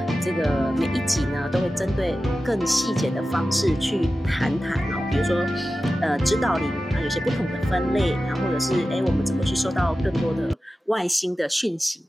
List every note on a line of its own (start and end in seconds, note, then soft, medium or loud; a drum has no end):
0.00 0.79 G2 medium
0.00 0.34 A3 medium
0.00 0.34 C4 medium
0.00 0.34 D4 medium
0.00 1.01 D4 medium
0.00 0.11 F4 loud
0.00 0.35 F4 medium
0.00 0.29 A4 medium
0.08 0.37 G2 medium
0.08 1.52 F3 medium
0.08 0.46 D4 loud
0.08 snare loud
0.08 ride medium
0.30 0.65 A4 medium
0.43 1.02 D2 loud
0.43 1.73 A3 medium
0.43 1.74 C4 medium
0.43 1.88 C4 medium
0.43 0.82 C4 medium
0.43 1.74 D4 medium
0.43 1.75 F4 medium
0.43 kick loud
0.43 ride medium
0.66 1.16 A4 medium
0.80 2.33 G2 medium
0.80 1.16 D4 loud
0.80 ride medium
1.02 1.37 D4 medium
1.16 1.45 C2 medium
1.16 2.28 D4 loud
1.16 1.74 A4 medium
1.16 kick loud
1.16 ride medium
1.38 2.33 D4 medium
1.52 1.81 A1 medium
1.52 2.33 F3 medium
1.52 snare loud
1.52 ride medium
1.75 2.09 A4 medium
1.88 2.17 B1 medium
1.88 2.45 C4 medium
1.88 kick loud
1.88 ride medium
2.08 2.21 A3 medium
2.08 2.22 C4 medium
2.08 2.22 D4 medium
2.08 2.23 G4 medium
2.08 2.33 A4 medium
2.22 2.81 C2 loud
2.22 3.66 C3 loud
2.22 3.20 G3 medium
2.22 2.34 B3 loud
2.22 3.21 D4 medium
2.22 3.22 E4 medium
2.22 3.21 B4 medium
2.22 kick loud
2.22 ride medium
2.46 2.82 B3 medium
2.60 4.00 C4 medium
2.60 3.16 E4 medium
2.60 ride medium
2.96 3.25 C3 loud
2.96 3.32 G3 medium
2.96 snare loud
2.96 ride medium
3.17 3.52 E4 medium
3.30 3.89 G2 medium
3.30 4.61 G3 medium
3.30 4.39 G3 medium
3.30 4.62 D4 medium
3.30 4.62 E4 medium
3.30 4.61 B4 medium
3.30 snare soft
3.30 ride medium
3.53 4.03 E4 medium
3.67 5.20 C3 medium
3.67 kick medium
3.67 ride medium
3.89 4.24 B3 medium
4.03 4.32 E2 medium
4.03 4.60 E4 medium
4.03 kick loud
4.03 ride medium
4.25 5.20 B3 medium
4.25 kick loud
4.39 4.68 C2 medium
4.39 4.75 G3 medium
4.39 snare loud
4.39 ride medium
4.61 4.95 E4 medium
4.75 5.04 F1 medium
4.75 5.50 G3 medium
4.75 5.13 G4 loud
4.75 kick loud
4.75 ride medium
4.95 5.09 G3 medium
4.95 5.09 B3 medium
4.95 5.10 D4 medium
4.95 5.20 E4 medium
4.95 5.10 E4 medium
5.10 5.69 G1 loud
5.10 6.54 G2 loud
5.10 6.08 A3 medium
5.10 6.09 C4 medium
5.10 6.09 D4 medium
5.10 6.09 F4 medium
5.10 5.87 F4 loud
5.10 kick loud
5.10 ride medium
5.33 5.68 D4 medium
5.47 6.04 A4 medium
5.47 ride medium
5.69 6.76 D4 medium
5.83 6.12 G2 loud
5.83 7.26 F3 medium
5.83 5.95 D4 loud
5.83 snare loud
5.83 ride medium
6.05 6.40 A4 medium
6.18 6.77 D2 loud
6.18 7.48 A3 medium
6.18 7.63 C4 medium
6.18 7.49 C4 medium
6.18 6.57 C4 loud
6.18 7.49 D4 medium
6.18 7.50 F4 medium
6.18 kick loud
6.18 ride medium
6.41 6.90 A4 medium
6.55 8.08 G2 medium
6.55 6.92 D4 loud
6.55 ride medium
6.77 7.12 D4 medium
6.91 7.20 C2 loud
6.91 7.66 D4 loud
6.91 7.48 A4 medium
6.91 kick loud
6.91 ride medium
7.13 8.08 D4 medium
7.27 7.56 A1 loud
7.27 8.08 F3 medium
7.27 snare loud
7.27 ride medium
7.49 7.84 A4 medium
7.63 7.92 B1 medium
7.63 8.21 C4 medium
7.63 8.00 C4 medium
7.63 kick loud
7.63 ride medium
7.83 7.96 A3 medium
7.83 7.97 C4 medium
7.83 7.97 D4 medium
7.83 7.98 F4 medium
7.83 8.08 A4 medium
7.98 8.72 C2 loud
7.98 9.41 C3 medium
7.98 8.96 G3 medium
7.98 8.33 B3 loud
7.98 8.96 D4 medium
7.98 8.97 E4 medium
7.98 8.96 B4 medium
7.98 kick loud
7.98 ride medium
8.21 8.57 B3 medium
8.35 9.76 C4 medium
8.35 8.91 E4 medium
8.35 ride medium
8.71 8.99 C3 medium
8.71 9.06 G3 medium
8.71 snare loud
8.71 ride medium
8.92 9.27 E4 medium
9.05 9.65 G2 loud
9.05 10.36 G3 medium
9.05 10.13 G3 medium
9.05 10.37 D4 medium
9.05 10.37 E4 medium
9.05 10.36 B4 medium
9.05 kick loud
9.05 ride medium
9.28 9.77 E4 medium
9.42 10.53 C3 medium
9.42 kick medium
9.42 ride medium
9.64 9.99 B3 medium
9.78 10.07 E2 medium
9.78 10.34 E4 medium
9.78 kick loud
9.78 ride medium
10.00 10.53 B3 medium
10.00 kick loud
10.14 10.43 C2 loud
10.14 10.49 G3 medium
10.14 snare loud
10.14 ride medium
10.36 10.53 E4 medium
10.50 10.53 G3 medium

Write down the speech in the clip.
这个每一集呢，都会针对更细节的方式去谈谈哦，比如说。呃，指导灵还，有些不同的分类，然后或者是哎，我们怎么去收到更多的外星的讯息？